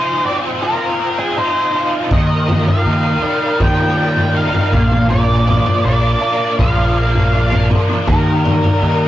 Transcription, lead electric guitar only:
Already playing: C5
0.26 D5
0.63 A#4
1.19 G#4
1.37 C5
2.13 D#5
2.69 F5
3.62 G5
4.37 F5
5.10 D5
5.85 D5
6.60 F5
8.08 A#4

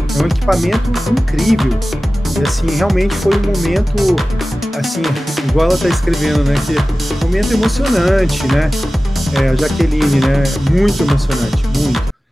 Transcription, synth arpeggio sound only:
0.09 A3
0.20 A3
0.31 E3
0.42 B3
0.52 B3
0.63 E3
0.74 B3
0.85 B3
0.95 E3
1.06 B3
1.17 A3
1.28 D3
1.39 A3
1.49 A3
1.60 D3
1.71 A3
1.82 A3
1.93 D3
2.03 G3
2.14 G3
2.25 D3
2.36 G3
2.57 D3
2.68 G3
2.79 G3
2.90 D3
3.01 G3
3.11 G3
3.22 D3
3.33 G3
3.44 G3
3.54 D3
3.65 G3
3.76 A3
3.87 D3
3.98 A3
4.08 A3
4.19 D3
4.30 A3
4.41 A3
4.52 D3
4.62 A3
4.73 A3
4.84 B3
4.95 F#3
5.06 D4
5.16 D3
5.27 D3
5.38 D3
5.49 G3
5.59 G3
5.70 D3
5.81 G3
6.03 D3
6.14 G3
6.24 G3
6.35 D3
6.46 A3
6.57 A3
6.67 D3
6.78 A3
6.89 A3
7.00 D3
7.11 A3
7.21 B3
7.32 E3
7.43 B3
7.54 B3
7.65 E3
7.75 B3
7.86 B3
7.97 E3
8.08 A3
8.19 A3
8.29 D3
8.40 A3
8.62 D3
8.73 A3
8.83 A3
8.94 D3
9.05 G3
9.16 G3
9.26 D3
9.37 G3
9.48 G3
9.59 D3
9.70 G3
9.80 G3
9.91 D3
10.02 G3
10.13 G3
10.24 D3
10.34 G3
10.45 G3
10.56 D3
10.67 A3
10.78 A3
10.88 D3
10.99 A3
11.10 A3
11.21 D3
11.31 A3
11.42 A3
11.53 D3
11.64 A3
11.75 A3
11.85 D3
11.96 A3
12.07 A3

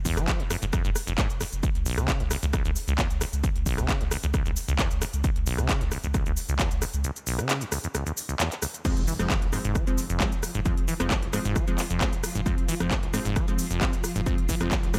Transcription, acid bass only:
0.05 E2
0.17 F3
0.39 A#2
0.50 F2
0.62 G#2
0.73 F2
0.85 G2
1.07 F2
1.18 G#2
1.40 F2
1.63 C#2
1.86 B1
1.97 C#3
2.20 F#2
2.31 C#2
2.43 E2
2.53 C#2
2.65 D#2
2.88 C#2
2.98 E2
3.21 C#2
3.44 C#2
3.66 B1
3.78 C#3
4.01 F#2
4.11 C#2
4.23 E2
4.34 C#2
4.46 D#2
4.68 C#2
4.79 E2
5.02 C#2
5.24 C#2
5.47 B1
5.58 C#3
5.81 F#2
5.92 C#2
6.04 E2
6.14 C#2
6.26 D#2
6.49 C#2
6.59 E2
6.82 C#2
7.04 C#2
7.27 B1
7.39 C#3
7.61 F#2
7.72 C#2
7.84 E2
7.95 C#2
8.07 D#2
8.29 C#2
8.40 E2
8.62 C#2
8.85 F2
9.07 E3
9.19 F2
9.30 F1
9.42 F2
9.53 G#2
9.64 G#2
9.75 F3
10.10 F2
10.20 F1
10.55 G#2
10.65 F2
10.88 E3
11.00 F2
11.11 F1
11.23 F2
11.33 G#2
11.45 G#2
11.56 F3
11.90 F2
12.01 F1
12.35 G#2
12.46 F2
12.68 E3
12.80 F2
12.91 F1
13.03 F2
13.14 G#2
13.25 G#2
13.36 F3
13.71 F2
13.81 F1
14.16 G#2
14.26 F2
14.49 E3
14.61 F2
14.71 F1
14.83 F2
14.94 G#2

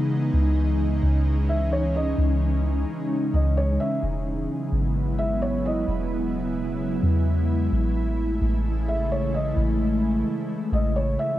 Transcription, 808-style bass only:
Already playing: C#3
0.34 C#2
1.03 C#2
2.18 C#2
3.34 C#2
4.03 E1
4.72 G#1
5.88 E1
7.03 E2
7.72 A1
8.41 A1
9.57 A1
10.72 A1

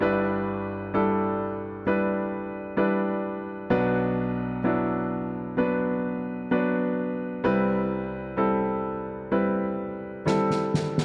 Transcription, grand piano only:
0.00 G1 G2 G3 D4 E4 B4
0.94 G3 D4 E4 A4
1.87 G3 D4 E4 B4
2.77 G3 D4 E4 B4
3.70 B1 B2 F#3 B3 D4 B4
4.64 F#3 B3 D4 E4
5.57 F#3 B3 D4 B4
6.51 F#3 B3 D4 B4
7.44 C2 C3 G3 C4 E4 B4
8.37 G3 C4 E4 A4
9.32 G3 C4 E4 B4
10.26 G3 C4 E4 A4

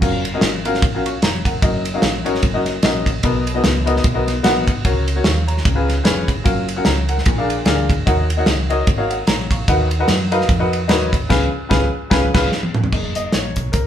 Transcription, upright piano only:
0.01 C#4 F4 F#4 A#4 F5
0.34 C#4 F4 F#4 A#4 D#5
0.65 C#4 F4 F#4 A#4 F5
0.95 C#4 F4 F#4 A#4 F5
1.06 F5 C#6
1.23 C#5 A#5
1.45 A#4 F#5
1.62 C#4 D#4 F#4 A#4 D#5
1.94 C#4 D#4 F#4 A#4 F5
2.24 C#4 D#4 F#4 A#4 C#5
2.54 C#4 D#4 F#4 A#4 D#5
2.83 C#4 D#4 F#4 A#4 D#5
3.23 B2 B3 D#4 F#4 A#4 D#5
3.55 B3 D#4 F#4 A#4 D#5
3.86 B3 D#4 F#4 A#4 D#5
4.14 B3 D#4 F#4 A#4 D#5
4.43 B3 D#4 F#4 A#4 F#5
4.85 C#3 F#4 A#4 C#5
5.16 F#4 A#4 C#5
5.25 F5 C#6
5.47 C#5 A#5
5.65 C#3
5.75 C#4 F4 G#4 B4 F5
6.04 C#4 F4 G#4 B4 C#5
6.44 C#4 F4 F#4 A#4 F5
6.76 C#4 F4 F#4 A#4 F#5
6.86 C#5 A#5
7.09 A#4 F#5
7.26 A#2
7.38 D4 F4 G#4 A#4 F5
7.65 D4 F4 G#4 A#4 F5
8.06 D#3 D#4 F#4 A#4 C#5 F#5
8.37 D#4 F#4 A#4 C#5 F#5
8.70 D#4 F#4 A#4 C#5 D#5
8.98 D#4 F#4 A#4 C#5 F5
9.10 A#4 F#5
9.27 C#5 A#5
9.51 F5 C#6
9.68 D#3 D#4 F#4 A#4 B4 F#5
10.00 D#4 F#4 A#4 B4 F#5
10.31 D#4 F#4 A#4 B4 F5
10.59 D#4 F#4 A#4 B4 F#5
10.88 D#4 F#4 A#4 B4 C#5
11.29 C#3 C#4 F4 G#4 B4 F5
11.69 C#4 F4 G#4 B4 F5
12.10 C#4 F4 G#4 B4 F5
12.34 C#4 F4 G#4 B4 F5
12.92 G#3 A#3 D#4
13.16 D#5
13.33 C#5
13.72 A#4

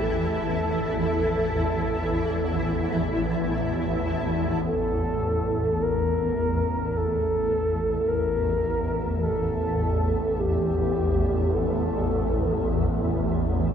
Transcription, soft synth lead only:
0.02 A4
4.66 A4
5.82 A#4
6.97 A4
8.08 A#4
9.23 A4
10.39 G4
11.54 A4

